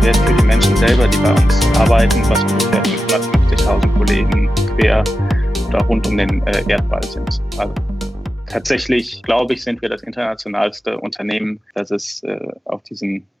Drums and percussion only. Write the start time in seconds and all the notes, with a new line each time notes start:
0.02 low conga, shaker
0.14 open hi-hat, low conga, shaker
0.27 cross-stick, shaker
0.39 kick, shaker
0.51 shaker
0.63 open hi-hat, shaker
0.76 shaker
0.88 kick, cross-stick, snare, shaker
1.01 shaker
1.12 open hi-hat, shaker
1.25 shaker
1.37 kick, shaker
1.50 cross-stick, shaker
1.62 open hi-hat, shaker
1.74 open hi-hat, shaker
1.86 kick, shaker
1.99 low conga, shaker
2.11 cross-stick, open hi-hat, low conga, shaker
2.24 shaker
2.35 shaker
2.48 shaker
2.60 open hi-hat, shaker
2.73 cross-stick, low conga, shaker
2.85 snare, shaker
2.97 shaker
3.09 open hi-hat, shaker
3.22 shaker
3.34 kick
3.58 open hi-hat
3.83 kick
3.96 low conga
4.08 open hi-hat, low conga
4.32 kick
4.57 open hi-hat
4.81 kick
5.06 open hi-hat
5.31 kick
5.55 open hi-hat
5.80 kick
5.92 low conga
6.04 open hi-hat, low conga
6.29 kick
6.53 open hi-hat
6.66 low conga
6.78 kick
7.03 open hi-hat
7.27 kick
7.52 open hi-hat
7.76 kick
7.89 low conga
8.01 open hi-hat, low conga
8.26 kick
8.50 open hi-hat
8.75 kick
8.99 open hi-hat
9.24 kick
9.48 open hi-hat
9.73 kick
9.86 low conga
9.98 open hi-hat, low conga
10.22 kick
10.47 open hi-hat
10.60 low conga
10.72 kick
10.96 open hi-hat